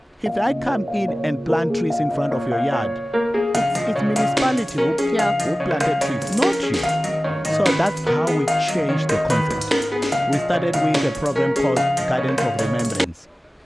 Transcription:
0.26 synth pluck A#2, analog synth pad C#3 A#3 F4 C#5, upright piano F5
0.46 synth pluck C#3, upright piano D#5
0.67 synth pluck A#2, upright piano C#5
0.88 synth pluck A#2, upright piano F5
1.08 synth pluck A#2, upright piano C#5
1.49 synth pluck A#3, upright piano A#4
1.70 synth pluck A#3, upright piano G#4
1.90 synth pluck A#2, upright piano F5
2.11 synth pluck C#3, upright piano D#5
2.31 synth pluck A#2, upright piano C#5
2.52 synth pluck A#2, upright piano F5
2.72 synth pluck A#2, upright piano C#5
3.14 synth pluck A#3, upright piano A#4
3.34 synth pluck A#3, upright piano G#4
3.55 808-style bass A#1, synth pluck C#3, upright piano F5, closed hi-hat
3.75 808-style bass A#2, synth pluck F3, upright piano D#5, closed hi-hat
3.96 synth pluck C#3, upright piano C#5
4.16 808-style bass A#2, synth pluck C#3, upright piano F5, closed hi-hat
4.37 synth pluck C#3, upright piano C#5, finger snap, snare, closed hi-hat
4.57 808-style bass A#1, closed hi-hat
4.68 closed hi-hat
4.78 synth pluck C#4, upright piano A#4
4.89 808-style bass A#1
4.98 synth pluck C#4, upright piano G#4, closed hi-hat
5.19 synth pluck C#3, upright piano F5, closed hi-hat
5.39 synth pluck F3, upright piano D#5, closed hi-hat
5.60 synth pluck C#3, upright piano C#5
5.71 cross-stick
5.80 808-style bass C#2, synth pluck C#3, upright piano F5, cross-stick, closed hi-hat
5.96 808-style bass A#1
6.01 synth pluck C#3, upright piano C#5, closed hi-hat
6.22 808-style bass A#1, closed hi-hat
6.27 closed hi-hat
6.33 closed hi-hat
6.37 closed hi-hat
6.42 synth pluck C#4, upright piano A#4, finger snap, snare
6.53 closed hi-hat
6.63 808-style bass G#1, synth pluck C#4, upright piano G#4
6.74 snare, closed hi-hat
6.79 closed hi-hat
6.83 808-style bass G#1, synth pluck D#3, upright piano F5, closed hi-hat
6.89 closed hi-hat
7.04 808-style bass G#1, synth pluck F#3, upright piano D#5, closed hi-hat
7.24 808-style bass G#2, synth pluck D#3, upright piano C#5
7.35 808-style bass G#1
7.45 808-style bass G#2, synth pluck D#3, upright piano D#5, closed hi-hat
7.66 synth pluck D#3, upright piano B4, finger snap, snare, closed hi-hat
7.77 808-style bass F#1
7.86 808-style bass G#1, closed hi-hat
7.97 closed hi-hat
8.06 synth pluck B3, upright piano A#4
8.18 808-style bass G#1
8.27 synth pluck B3, upright piano G#4, closed hi-hat
8.48 synth pluck D#3, upright piano F5, closed hi-hat
8.68 synth pluck F#3, upright piano D#5, closed hi-hat
8.79 808-style bass G#1
8.89 synth pluck D#3, upright piano C#5
9.09 synth pluck D#3, upright piano D#5, cross-stick, closed hi-hat
9.30 synth pluck D#3, upright piano B4, closed hi-hat
9.51 808-style bass G#2, closed hi-hat
9.61 closed hi-hat
9.71 synth pluck B3, upright piano A#4, finger snap, snare
9.82 closed hi-hat
9.92 synth pluck B3, upright piano G#4
10.02 snare, closed hi-hat
10.12 808-style bass A#1, synth pluck C#3, upright piano F5, closed hi-hat
10.33 808-style bass A#2, synth pluck F3, upright piano D#5, closed hi-hat
10.53 synth pluck C#3, upright piano C#5
10.73 808-style bass A#2, synth pluck C#3, upright piano F5, closed hi-hat
10.94 synth pluck C#3, upright piano C#5, finger snap, snare, closed hi-hat
11.15 808-style bass A#1, closed hi-hat
11.26 closed hi-hat
11.36 synth pluck C#4, upright piano A#4
11.46 808-style bass A#1
11.56 synth pluck C#4, upright piano G#4, closed hi-hat
11.77 synth pluck C#3, upright piano F5, closed hi-hat
11.97 synth pluck F3, upright piano D#5, closed hi-hat
12.18 synth pluck C#3, upright piano C#5
12.29 cross-stick
12.38 808-style bass C#2, synth pluck C#3, upright piano F5, cross-stick, closed hi-hat
12.54 808-style bass A#1
12.59 synth pluck C#3, upright piano C#5, closed hi-hat
12.79 808-style bass A#1, closed hi-hat
12.85 closed hi-hat
12.90 closed hi-hat
12.95 closed hi-hat
13.00 synth pluck C#4, upright piano A#4, finger snap, snare

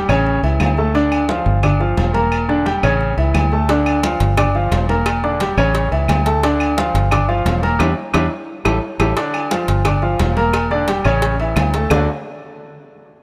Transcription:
0.09 fingered electric bass A1, grand piano C#3 C#4 C#5, low agogo, claves
0.26 high conga
0.43 fingered electric bass C#2, grand piano E3 E4 E5, high conga, low agogo
0.60 fingered electric bass D2, high conga, low timbale, low agogo, claves
0.78 grand piano A3 A4 A5, high conga
0.94 grand piano D3 D4 D5, high conga, low agogo
1.12 high conga, low agogo, claves
1.28 grand piano F3 F4 F5, high conga, low timbale, low agogo
1.46 fingered electric bass G1, high conga
1.63 grand piano D4 D5 D6, high conga, low conga, low agogo, claves
1.80 grand piano F3 F4 F5, high conga
1.97 fingered electric bass E1, high conga, low timbale, low agogo
2.14 grand piano A#3 A#4 A#5, high conga, low agogo
2.32 high conga, low agogo, claves
2.48 grand piano D3 D4 D5, high conga
2.65 grand piano G3 G4 G5, high conga, low timbale, low agogo
2.83 fingered electric bass A1, grand piano C#3 C#4 C#5, low agogo, claves
3.00 high conga
3.17 fingered electric bass C#2, grand piano E3 E4 E5, high conga, low agogo
3.34 fingered electric bass D2, high conga, low timbale, low agogo, claves
3.52 grand piano A3 A4 A5, high conga
3.69 grand piano D3 D4 D5, cowbell, high conga, low agogo
3.86 high conga, low agogo, claves
4.03 grand piano F3 F4 F5, cowbell, high conga, low timbale, low agogo
4.20 fingered electric bass G1, cowbell, high conga
4.37 grand piano D4 D5 D6, cowbell, high conga, low conga, low agogo, claves
4.55 grand piano F3 F4 F5, high conga
4.71 fingered electric bass E1, cowbell, high conga, low timbale, low agogo
4.89 grand piano A#3 A#4 A#5, high conga, low agogo
5.06 cowbell, low agogo, claves
5.23 grand piano D3 D4 D5, high conga
5.40 grand piano G3 G4 G5, cowbell, high conga, low timbale, low agogo
5.57 fingered electric bass A1, grand piano C#3 C#4 C#5, low agogo, claves
5.75 cowbell, high conga
5.91 fingered electric bass C#2, grand piano E3 E4 E5, high conga, low agogo
6.08 fingered electric bass D2, cowbell, high conga, low timbale, low agogo, claves
6.26 grand piano A3 A4 A5, cowbell, high conga
6.43 grand piano D3 D4 D5, cowbell, high conga, low agogo
6.60 high conga, low agogo, claves
6.77 grand piano F3 F4 F5, cowbell, high conga, low timbale, low agogo
6.94 fingered electric bass G1, cowbell, high conga
7.11 grand piano D4 D5 D6, cowbell, high conga, low conga, low agogo, claves
7.28 grand piano F3 F4 F5, high conga
7.45 fingered electric bass E1, cowbell, high conga, low timbale, low agogo
7.63 grand piano A#3 A#4 A#5, high conga, low agogo
7.79 fingered electric bass E2, grand piano D4 E4 G4, cowbell, high conga, high timbale, claves
8.13 fingered electric bass E2, grand piano D4 E4 G4, cowbell, high conga, high timbale, claves
8.65 fingered electric bass A1, grand piano E4 G4 A4, cowbell, high conga, high timbale, claves
8.99 fingered electric bass A1, grand piano E4 G4 A4, cowbell, high conga, high timbale, claves
9.17 grand piano D3 D4 D5, cowbell, high conga, low agogo
9.34 high conga, low agogo, claves
9.51 grand piano F3 F4 F5, cowbell, high conga, low timbale, low agogo
9.68 fingered electric bass G1, cowbell, high conga
9.85 grand piano D4 D5 D6, cowbell, high conga, low conga, low agogo, claves
10.02 grand piano F3 F4 F5, high conga
10.19 fingered electric bass E1, cowbell, high conga, low timbale, low agogo
10.37 grand piano A#3 A#4 A#5, high conga, low agogo
10.53 cowbell, low agogo, claves
10.71 grand piano D3 D4 D5, high conga
10.88 grand piano G3 G4 G5, cowbell, high conga, low timbale, low agogo
11.05 fingered electric bass A1, grand piano C#3 C#4 C#5, low agogo, claves
11.22 cowbell, high conga
11.40 grand piano E3 E4 E5, high conga, low agogo
11.56 fingered electric bass D2, cowbell, high conga, low timbale, low agogo, claves
11.74 grand piano A3 A4 A5, cowbell, high conga
11.90 fingered electric bass D2, grand piano D3 A3 D4 F#4 A4 D5, low bongo, low conga, low timbale, claves

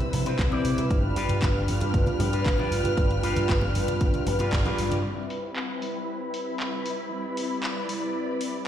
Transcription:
Already playing: analog polysynth G3 C4 E4 B4, string section C4 B5 E6
0.00 closed hi-hat, high conga
0.13 fingered electric bass C3, muted clean electric guitar stroke, open hi-hat, low conga
0.26 clean electric guitar C4 E4 B4, closed hi-hat, muted conga
0.39 fingered electric bass C2, kick, clap, closed hi-hat, high conga
0.51 clean electric guitar C4 E4 D5, low conga
0.65 fingered electric bass C3, open hi-hat
0.77 fingered electric bass C3, closed hi-hat, muted conga, high conga
0.90 fingered electric bass G1, analog polysynth G3 D4 F4 B4, string section B4 G5 F6, kick, closed hi-hat
1.16 fingered electric bass G2, clean electric guitar F4 G4 B4, open hi-hat
1.29 fingered electric bass G2, closed hi-hat, high conga
1.42 fingered electric bass G1, kick, clap, closed hi-hat
1.67 fingered electric bass G2, analog polysynth G3 D4 F4 B4, open hi-hat, high conga
1.81 fingered electric bass G2, muted clean electric guitar stroke, closed hi-hat, muted conga
1.94 fingered electric bass G1, kick, closed hi-hat
2.07 closed hi-hat, high conga
2.19 fingered electric bass G2, muted clean electric guitar stroke, open hi-hat, low conga
2.32 clean electric guitar F4 G4 B4, closed hi-hat
2.46 fingered electric bass G1, kick, clap, closed hi-hat, high conga
2.58 clean electric guitar F4 G4 B4, muted conga, low conga
2.71 fingered electric bass G2, open hi-hat
2.84 fingered electric bass G2, closed hi-hat, high conga
2.96 fingered electric bass G1, analog polysynth G3 D4 F4 B4, kick, closed hi-hat
3.11 closed hi-hat
3.23 fingered electric bass G2, clean electric guitar F4 G4 B4, open hi-hat
3.36 fingered electric bass G2, closed hi-hat, high conga
3.49 fingered electric bass G1, kick, clap, closed hi-hat
3.61 low conga
3.74 fingered electric bass G2, analog polysynth G3 D4 F4 B4, open hi-hat
3.88 fingered electric bass G2, muted clean electric guitar stroke, closed hi-hat, muted conga
4.01 fingered electric bass G1, kick, closed hi-hat
4.14 closed hi-hat, high conga
4.27 fingered electric bass G2, muted clean electric guitar stroke, open hi-hat, low conga
4.39 analog polysynth G3 D4 F4 D5, clean electric guitar F4 G4 B4, closed hi-hat, muted conga
4.52 fingered electric bass G1, kick, clap, closed hi-hat, high conga
4.65 clean electric guitar F4 G4 B4, closed hi-hat, low conga
4.78 fingered electric bass G2, open hi-hat
4.91 fingered electric bass G2, closed hi-hat, muted conga, high conga
5.03 analog polysynth G3 C4 E4 B4, string section C4 E4 B5
5.30 open hi-hat
5.56 clap
5.81 analog polysynth G3 C4 E4 B4, open hi-hat
6.34 open hi-hat
6.60 clap
6.86 open hi-hat
7.11 analog polysynth G3 C4 E4 B4, string section D5
7.37 open hi-hat
7.63 clap
7.88 analog polysynth G3 C4 E4 B4, open hi-hat
8.41 open hi-hat

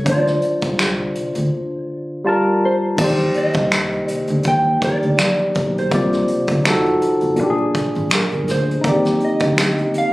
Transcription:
0.04 fingered electric bass D2, tine electric piano D3 D4, kick, closed hi-hat, muted conga
0.08 tine electric piano D#4 C5, clean electric guitar D5
0.15 tine electric piano F4
0.26 snare, muted conga, high conga
0.42 closed hi-hat
0.61 fingered electric bass C2, kick, closed hi-hat
0.79 finger snap, snare, closed hi-hat
1.15 muted fingered electric bass stroke, closed hi-hat
1.35 fingered electric bass D2, closed hi-hat, low conga
2.24 tine electric piano G3 F4 A5, clean electric guitar A#4
2.29 tine electric piano A#4
2.65 clean electric guitar C5
2.96 fingered electric bass D#2, tine electric piano D#3 A#3, kick, crash, low conga
3.01 tine electric piano G4 C5, clean electric guitar D5
3.19 closed hi-hat, muted conga, high conga
3.34 clean electric guitar D#5, closed hi-hat
3.53 fingered electric bass C2, kick, closed hi-hat
3.71 finger snap, snare, closed hi-hat, high conga
3.92 closed hi-hat
4.07 clean electric guitar D5, muted fingered electric bass stroke, closed hi-hat
4.27 fingered electric bass D2, closed hi-hat, low conga
4.43 fingered electric bass D#2, kick, closed hi-hat
4.48 clean electric guitar G5
4.65 muted conga
4.80 tine electric piano D#3 A#3 G4, kick, closed hi-hat
4.84 tine electric piano A#4, clean electric guitar D5
5.02 fingered electric bass D2, closed hi-hat
5.18 finger snap, snare, closed hi-hat, muted conga, high conga
5.40 muted conga, high conga
5.55 fingered electric bass B1, kick, closed hi-hat, low conga
5.78 clean electric guitar C5, closed hi-hat
5.90 fingered electric bass C2, tine electric piano C3 A#3 F4 D5, kick, closed hi-hat, muted conga, low conga
6.13 snare, closed hi-hat, muted conga, high conga
6.28 closed hi-hat
6.47 fingered electric bass D2, kick, closed hi-hat
6.64 fingered electric bass F1, tine electric piano F3 D#4 F#4 A4, finger snap, snare, closed hi-hat, muted conga, high conga
6.86 closed hi-hat
7.01 muted fingered electric bass stroke, closed hi-hat
7.21 fingered electric bass F1, closed hi-hat, low conga
7.35 fingered electric bass A#1, tine electric piano A#2 A#3, closed hi-hat
7.40 tine electric piano D4 G4
7.50 tine electric piano G#4
7.58 muted conga
7.74 kick, closed hi-hat
7.95 fingered electric bass G#1, closed hi-hat
8.11 finger snap, snare, closed hi-hat, high conga
8.15 clean electric guitar A#4
8.31 fingered electric bass G1, closed hi-hat, muted conga, high conga
8.48 fingered electric bass D2, clean electric guitar C5, snare, closed hi-hat, low conga
8.71 closed hi-hat
8.81 fingered electric bass D#2, tine electric piano A#3 D#4, kick, closed hi-hat, muted conga, low conga
8.87 tine electric piano C4 G4, clean electric guitar D5
9.05 snare, closed hi-hat, high conga
9.20 closed hi-hat
9.25 clean electric guitar D#5
9.39 fingered electric bass D2, kick, closed hi-hat
9.57 finger snap, snare, closed hi-hat, muted conga, high conga
9.78 closed hi-hat, muted conga
9.94 muted fingered electric bass stroke, closed hi-hat
9.98 clean electric guitar F5

